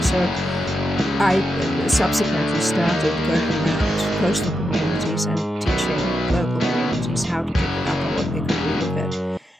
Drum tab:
CC |------------|------------|x-----------|------------|
HH |x-x-x-x-x-x-|x-x-x-------|--x-x-x-x-x-|x-x-x-x-x-x-|
SD |------o-----|------oo-ooo|------o-----|------o-----|
BD |o-----------|o-----------|o-----------|o---o-------|

CC |------------|
HH |x-x-x-x-x-x-|
SD |------o-----|
BD |o-----------|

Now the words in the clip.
So i uh, subsequently started going around coastal communities and teaching local communities how to pick it up and what they could do with it.